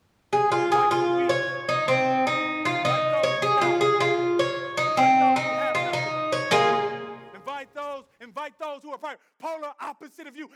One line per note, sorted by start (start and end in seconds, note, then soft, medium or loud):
0.33 0.51 G#4 medium
0.52 0.70 F4 medium
0.72 0.90 G#4 medium
0.91 1.28 F4 medium
1.29 1.67 C#5 medium
1.69 1.87 D#4 medium
1.88 2.25 C4 medium
2.27 2.64 D#4 medium
2.65 2.84 F4 medium
2.85 3.22 D#4 medium
3.23 3.42 C#5 medium
3.42 3.61 G#4 medium
3.61 3.80 F4 medium
3.81 4.00 G#4 medium
4.00 4.38 F4 medium
4.39 4.77 C#5 medium
4.77 4.96 D#4 medium
4.97 5.35 C4 medium
5.36 5.73 D#4 medium
5.75 5.93 F4 medium
5.93 6.31 D#4 medium
6.32 6.51 C#5 medium
6.51 6.69 A#3 medium
6.51 6.70 F4 medium
6.51 6.70 G#4 medium